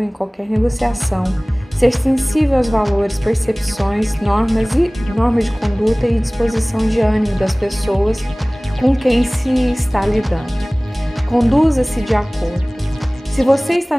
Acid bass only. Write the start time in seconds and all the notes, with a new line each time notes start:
0.56 G#2
0.68 B2
0.79 G#3
0.91 G#3
1.02 G#2
1.14 G#2
1.25 G#3
1.37 D#3
1.48 G#3
1.60 G#2
1.71 G#2
1.83 B2
1.95 G#2
2.06 B2
2.18 G#3
2.29 G#3
2.41 G#2
2.52 G#2
2.64 G#3
2.75 D#3
2.87 G#3
2.98 G#2
3.10 G#2
3.22 B2
3.33 G#2
3.45 B2
3.56 G#3
3.68 G#3
3.79 G#2
3.91 G#2
4.02 G#3
4.14 D#3
4.25 G#3
4.37 G#2
4.48 G#2
4.60 B2
4.72 G#2
4.83 B2
4.95 G#3
5.06 G#3
5.18 G#2
5.29 G#2
5.41 G#3
5.52 D#3
5.64 G#3
5.75 G#2
5.87 G#2
5.98 B2
6.10 G#2
6.22 B2
6.33 G#3
6.45 G#3
6.56 G#2
6.68 G#2
6.79 G#3
6.91 D#3
7.02 G#3
7.14 G#2
7.25 G#2
7.37 B2
7.48 G#2
7.60 B2
7.71 G#3
7.83 G#3
7.94 G#2
8.06 G#2
8.18 G#3
8.29 D#3
8.41 G#3
8.52 G#2
8.64 G#2
8.75 B2
8.87 G#2
8.98 B2
9.10 G#3
9.21 G#3
9.33 G#2
9.45 G#2
9.56 G#3
9.68 D#3
9.79 G#3
9.91 G#2
10.02 G#2
10.14 B2
10.25 G#2
10.37 B2
10.48 G#3
10.60 G#3
10.72 G#2
10.83 G#2
10.95 G#3
11.06 D#3
11.18 G#3
11.29 G#2
11.41 G#2
11.52 B2
11.64 G#2
11.75 B2
11.87 G#3
11.99 G#3
12.10 G#2
12.22 G#2
12.33 G#3
12.45 D#3
12.56 G#3
12.68 G#2
12.79 G#2
12.91 B2
13.02 G#2
13.14 B2
13.25 G#3
13.37 G#3
13.48 G#2
13.60 G#2
13.71 G#3